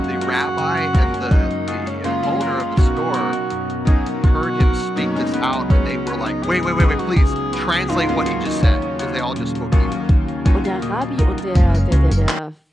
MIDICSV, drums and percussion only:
0, 0, Header, 1, 2, 480
1, 0, Start_track
1, 0, Key_signature, 6, "major"
1, 0, Tempo, 731707
1, 1820, Time_signature, 4, 2, 24, 8
1, 8128, End_track
2, 0, Start_track
2, 0, Title_t, "Drums"
2, 27, Note_on_c, 9, 42, 23
2, 92, Note_off_c, 9, 42, 0
2, 141, Note_on_c, 9, 42, 83
2, 206, Note_off_c, 9, 42, 0
2, 267, Note_on_c, 9, 42, 47
2, 332, Note_off_c, 9, 42, 0
2, 381, Note_on_c, 9, 42, 46
2, 447, Note_off_c, 9, 42, 0
2, 507, Note_on_c, 9, 42, 23
2, 573, Note_off_c, 9, 42, 0
2, 620, Note_on_c, 9, 36, 99
2, 620, Note_on_c, 9, 42, 80
2, 686, Note_off_c, 9, 36, 0
2, 686, Note_off_c, 9, 42, 0
2, 748, Note_on_c, 9, 42, 48
2, 814, Note_off_c, 9, 42, 0
2, 860, Note_on_c, 9, 36, 111
2, 861, Note_on_c, 9, 42, 49
2, 926, Note_off_c, 9, 36, 0
2, 927, Note_off_c, 9, 42, 0
2, 988, Note_on_c, 9, 42, 23
2, 1054, Note_off_c, 9, 42, 0
2, 1100, Note_on_c, 9, 42, 83
2, 1166, Note_off_c, 9, 42, 0
2, 1227, Note_on_c, 9, 42, 46
2, 1293, Note_off_c, 9, 42, 0
2, 1340, Note_on_c, 9, 42, 49
2, 1406, Note_off_c, 9, 42, 0
2, 1466, Note_on_c, 9, 42, 24
2, 1531, Note_off_c, 9, 42, 0
2, 1579, Note_on_c, 9, 42, 81
2, 1645, Note_off_c, 9, 42, 0
2, 1706, Note_on_c, 9, 42, 45
2, 1771, Note_off_c, 9, 42, 0
2, 1819, Note_on_c, 9, 42, 47
2, 1821, Note_on_c, 9, 36, 107
2, 1885, Note_off_c, 9, 42, 0
2, 1886, Note_off_c, 9, 36, 0
2, 1946, Note_on_c, 9, 42, 23
2, 2011, Note_off_c, 9, 42, 0
2, 2059, Note_on_c, 9, 42, 84
2, 2125, Note_off_c, 9, 42, 0
2, 2185, Note_on_c, 9, 42, 47
2, 2251, Note_off_c, 9, 42, 0
2, 2299, Note_on_c, 9, 42, 47
2, 2364, Note_off_c, 9, 42, 0
2, 2426, Note_on_c, 9, 42, 24
2, 2491, Note_off_c, 9, 42, 0
2, 2540, Note_on_c, 9, 36, 92
2, 2540, Note_on_c, 9, 42, 82
2, 2605, Note_off_c, 9, 42, 0
2, 2606, Note_off_c, 9, 36, 0
2, 2666, Note_on_c, 9, 42, 48
2, 2732, Note_off_c, 9, 42, 0
2, 2780, Note_on_c, 9, 36, 105
2, 2780, Note_on_c, 9, 42, 47
2, 2845, Note_off_c, 9, 42, 0
2, 2846, Note_off_c, 9, 36, 0
2, 2906, Note_on_c, 9, 42, 23
2, 2972, Note_off_c, 9, 42, 0
2, 3020, Note_on_c, 9, 36, 94
2, 3020, Note_on_c, 9, 42, 82
2, 3086, Note_off_c, 9, 36, 0
2, 3086, Note_off_c, 9, 42, 0
2, 3147, Note_on_c, 9, 42, 46
2, 3212, Note_off_c, 9, 42, 0
2, 3260, Note_on_c, 9, 42, 48
2, 3326, Note_off_c, 9, 42, 0
2, 3388, Note_on_c, 9, 42, 24
2, 3453, Note_off_c, 9, 42, 0
2, 3500, Note_on_c, 9, 42, 83
2, 3566, Note_off_c, 9, 42, 0
2, 3628, Note_on_c, 9, 42, 46
2, 3693, Note_off_c, 9, 42, 0
2, 3740, Note_on_c, 9, 36, 111
2, 3742, Note_on_c, 9, 42, 50
2, 3806, Note_off_c, 9, 36, 0
2, 3807, Note_off_c, 9, 42, 0
2, 3867, Note_on_c, 9, 42, 24
2, 3933, Note_off_c, 9, 42, 0
2, 3981, Note_on_c, 9, 42, 84
2, 4046, Note_off_c, 9, 42, 0
2, 4108, Note_on_c, 9, 42, 49
2, 4174, Note_off_c, 9, 42, 0
2, 4221, Note_on_c, 9, 42, 48
2, 4287, Note_off_c, 9, 42, 0
2, 4348, Note_on_c, 9, 42, 24
2, 4414, Note_off_c, 9, 42, 0
2, 4460, Note_on_c, 9, 36, 96
2, 4461, Note_on_c, 9, 42, 81
2, 4526, Note_off_c, 9, 36, 0
2, 4527, Note_off_c, 9, 42, 0
2, 4587, Note_on_c, 9, 42, 47
2, 4653, Note_off_c, 9, 42, 0
2, 4700, Note_on_c, 9, 36, 107
2, 4700, Note_on_c, 9, 42, 49
2, 4766, Note_off_c, 9, 36, 0
2, 4766, Note_off_c, 9, 42, 0
2, 4827, Note_on_c, 9, 42, 25
2, 4893, Note_off_c, 9, 42, 0
2, 4940, Note_on_c, 9, 42, 85
2, 5006, Note_off_c, 9, 42, 0
2, 5067, Note_on_c, 9, 42, 48
2, 5133, Note_off_c, 9, 42, 0
2, 5181, Note_on_c, 9, 42, 50
2, 5246, Note_off_c, 9, 42, 0
2, 5307, Note_on_c, 9, 42, 24
2, 5372, Note_off_c, 9, 42, 0
2, 5420, Note_on_c, 9, 42, 86
2, 5485, Note_off_c, 9, 42, 0
2, 5546, Note_on_c, 9, 42, 48
2, 5612, Note_off_c, 9, 42, 0
2, 5660, Note_on_c, 9, 36, 109
2, 5661, Note_on_c, 9, 42, 51
2, 5725, Note_off_c, 9, 36, 0
2, 5726, Note_off_c, 9, 42, 0
2, 5787, Note_on_c, 9, 42, 25
2, 5853, Note_off_c, 9, 42, 0
2, 5900, Note_on_c, 9, 42, 89
2, 5965, Note_off_c, 9, 42, 0
2, 6026, Note_on_c, 9, 42, 50
2, 6091, Note_off_c, 9, 42, 0
2, 6140, Note_on_c, 9, 42, 51
2, 6206, Note_off_c, 9, 42, 0
2, 6266, Note_on_c, 9, 42, 26
2, 6332, Note_off_c, 9, 42, 0
2, 6380, Note_on_c, 9, 36, 93
2, 6380, Note_on_c, 9, 42, 88
2, 6445, Note_off_c, 9, 42, 0
2, 6446, Note_off_c, 9, 36, 0
2, 6506, Note_on_c, 9, 42, 51
2, 6572, Note_off_c, 9, 42, 0
2, 6619, Note_on_c, 9, 42, 51
2, 6620, Note_on_c, 9, 36, 110
2, 6685, Note_off_c, 9, 42, 0
2, 6686, Note_off_c, 9, 36, 0
2, 6746, Note_on_c, 9, 42, 26
2, 6812, Note_off_c, 9, 42, 0
2, 6860, Note_on_c, 9, 42, 90
2, 6861, Note_on_c, 9, 36, 95
2, 6926, Note_off_c, 9, 36, 0
2, 6926, Note_off_c, 9, 42, 0
2, 6987, Note_on_c, 9, 42, 50
2, 7053, Note_off_c, 9, 42, 0
2, 7100, Note_on_c, 9, 42, 51
2, 7166, Note_off_c, 9, 42, 0
2, 7226, Note_on_c, 9, 42, 25
2, 7292, Note_off_c, 9, 42, 0
2, 7339, Note_on_c, 9, 42, 88
2, 7341, Note_on_c, 9, 36, 56
2, 7405, Note_off_c, 9, 42, 0
2, 7406, Note_off_c, 9, 36, 0
2, 7466, Note_on_c, 9, 42, 49
2, 7531, Note_off_c, 9, 42, 0
2, 7580, Note_on_c, 9, 42, 56
2, 7580, Note_on_c, 9, 54, 49
2, 7581, Note_on_c, 9, 36, 124
2, 7645, Note_off_c, 9, 42, 0
2, 7645, Note_off_c, 9, 54, 0
2, 7646, Note_off_c, 9, 36, 0
2, 7705, Note_on_c, 9, 42, 27
2, 7705, Note_on_c, 9, 54, 30
2, 7771, Note_off_c, 9, 42, 0
2, 7771, Note_off_c, 9, 54, 0
2, 7820, Note_on_c, 9, 42, 99
2, 7885, Note_off_c, 9, 42, 0
2, 7947, Note_on_c, 9, 42, 56
2, 7947, Note_on_c, 9, 54, 56
2, 8013, Note_off_c, 9, 42, 0
2, 8013, Note_off_c, 9, 54, 0
2, 8061, Note_on_c, 9, 39, 120
2, 8061, Note_on_c, 9, 42, 55
2, 8061, Note_on_c, 9, 54, 50
2, 8127, Note_off_c, 9, 39, 0
2, 8127, Note_off_c, 9, 42, 0
2, 8127, Note_off_c, 9, 54, 0
2, 8128, End_track
0, 0, End_of_file